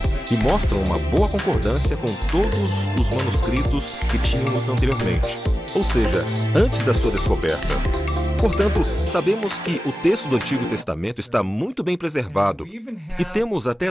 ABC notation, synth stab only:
X:1
M:4/4
L:1/16
Q:"Swing 16ths" 1/4=133
K:Gdor
V:1 name="Synth stab"
[EFGc] z4 [EFGc] [EFGc]2 [EFGc]2 [EFGd]3 [EFGA]3 | [FABc]4- [FABc] [FABc] [FABc]4- [FABc] [FABd] z [FABc] [FGBc] z | [FGBd] z4 [FGBd] [FGBd]2 [FGBd]4 [FGBd]2 [FGBd] z | [EGAc]4- [EGAc] [EGAc] [EGAc]4- [EGAc] [EGAd] z [EGAc] [EFGA] z |
[EFGc] z4 [EFGc] [EFGc]2 [EFGc]2 [EFGd]3 [EFGA]3 | [FGABc]4- [FGABc] [FGABc] [FGABc]4- [FGABc] [FGABd] z [FGABc] [DFGB] z |]